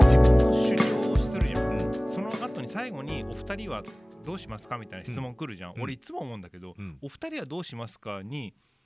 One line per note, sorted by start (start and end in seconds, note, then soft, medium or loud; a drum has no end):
0.00 0.34 B1 loud
0.00 3.05 A3 medium
0.00 1.46 B3 medium
0.00 3.05 B3 medium
0.00 0.09 C#4 medium
0.00 3.05 D4 loud
0.00 1.47 F#4 medium
0.00 1.47 A4 medium
0.00 0.23 B4 medium
0.00 1.47 C#5 medium
0.00 0.23 E5 medium
0.00 kick loud
0.00 closed hi-hat medium
0.00 shaker medium
0.07 1.50 D4 medium
0.24 shaker medium
0.39 shaker soft
0.64 shaker soft
0.78 finger snap medium
0.78 cross-stick loud
0.78 closed hi-hat medium
0.78 shaker medium
1.02 shaker soft
1.15 kick loud
1.15 shaker medium
1.41 kick loud
1.54 1.88 A1 loud
1.54 3.00 B3 medium
1.54 3.00 D4 medium
1.54 3.01 F#4 medium
1.54 3.01 A4 medium
1.54 3.02 C#5 loud
1.54 closed hi-hat medium
1.54 shaker medium
1.79 shaker soft
1.94 shaker medium
2.31 finger snap medium
2.31 cross-stick loud
2.31 closed hi-hat medium
2.31 shaker medium
2.55 shaker medium
2.69 shaker soft
3.08 3.75 F#1 loud
3.08 6.13 F#3 medium
3.08 4.54 A3 medium
3.08 6.13 A3 loud
3.08 6.13 E4 medium
3.08 4.54 E4 medium
3.08 4.55 F#4 medium
3.08 6.13 G#4 medium
3.08 4.55 G#4 medium
3.08 4.55 C#5 medium
3.08 closed hi-hat medium
3.08 shaker medium
3.32 shaker soft
3.47 shaker soft
3.85 finger snap medium
3.85 cross-stick loud
3.85 closed hi-hat medium
3.85 shaker medium
4.11 shaker soft
4.24 4.57 G#1 loud
4.24 shaker medium
4.48 kick loud
4.63 6.09 A3 medium
4.63 6.09 E4 medium
4.63 6.09 F#4 medium
4.63 6.10 G#4 medium
4.63 6.10 C#5 medium